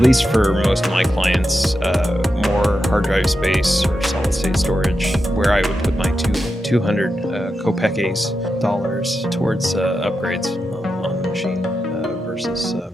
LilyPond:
<<
  \new Staff \with { instrumentName = "Soft synth lead" } { \time 4/4 \key bes \minor \tempo 4 = 150 f''4 ees''2 r4 | r2. des''8 f''8 | ees''4 des''2 r4 | r1 |
r1 | r1 | r1 | r1 | }
  \new Staff \with { instrumentName = "Kalimba" } { \time 4/4 \key bes \minor bes'8 des''8 c''4 bes'4. des''8 | bes'8 des''8 c''4 des''4 bes'4 | bes'8 des''8 c''4 bes'4. des''8 | bes'8 ees''8 des''4 ees''4 bes'4 |
bes'8 des''8 c''4 bes'4. des''8 | bes'8 des''8 c''4 des''4 bes'4 | bes'8 des''8 c''4 bes'4. des''8 | bes'8 ees''8 des''4 ees''4 bes'4 | }
  \new Staff \with { instrumentName = "Ambient pad" } { \time 4/4 \key bes \minor << { <bes bes'>1~ | <bes bes'>1 | <bes ges'>1 | <bes f'>1 |
<bes bes'>1~ | <bes bes'>1 | <bes ges'>1 | <bes f'>1 | } \\ { bes,1~ | bes,1~ | bes,1 | ees1 |
bes,1~ | bes,1~ | bes,1 | ees1 | } >> }
  \new Staff \with { instrumentName = "Synth pluck" } { \clef bass \time 4/4 \key bes \minor bes,8 des8 f8 bes8 c'4 f8 des8 | bes,8 des8 f8 bes8 c4 f8 des8 | ges,8 des8 ges8 bes8 des'4 ges8 des8 | f8 ges8 bes8 ees'8 f'4 bes8 ges8 |
bes,8 des8 f8 bes8 c'4 f8 des8 | bes,8 des8 f8 bes8 c4 f8 des8 | ges,8 des8 ges8 bes8 des'4 ges8 des8 | f8 ges8 bes8 ees'8 f'4 bes8 ges8 | }
  \new Staff \with { instrumentName = "808-style bass" } { \clef bass \time 4/4 \key bes \minor bes,,8 f16 bes,,8 des,16 bes,4 bes,,8. bes,,8 des,16 | bes,,8 f,16 bes,,8. bes,,4 bes,,8 bes,,4 | ges,,8 ges,16 ges,,8 des,16 ges,,8 des,8 f,,8. ges,,8. | ees,,8 bes,,16 ees,,8 ees,16 ees,,8. ees,16 ees,,8 ees,8 ges,,8 |
r1 | r1 | r1 | r1 | }
  \new DrumStaff \with { instrumentName = "Drums" } \drummode { \time 4/4 <hh bd>8 hh16 <hh bd>16 hh8 <hh bd>8 <hc hh>8 <hh bd>8 hh16 bd16 hh8 | <hh bd>8 hh16 <hh bd>16 hh8 <hh bd>8 <hc hh>8 <hh bd>8 <hh bd>8 <hh ss>8 | <hh bd>8 hh16 <hh bd>16 hh8 <hh bd>8 <hc hh>8 <hh bd>8 hh16 bd16 hh8 | <hh bd>8 hho16 bd16 hh8 <hh bd>8 <hc hh>8 <hh bd>8 <hh bd>8 <hh bd>16 sn16 |
r4 r4 r4 r4 | r4 r4 r4 r4 | r4 r4 r4 r4 | r4 r4 r4 r4 | }
>>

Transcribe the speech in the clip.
least for most of my clients uh, more hard drive space or solid state storage where I would put my two, 200 uh, Kopekes dollars towards uh, upgrades uh, on the machine uh, versus uh,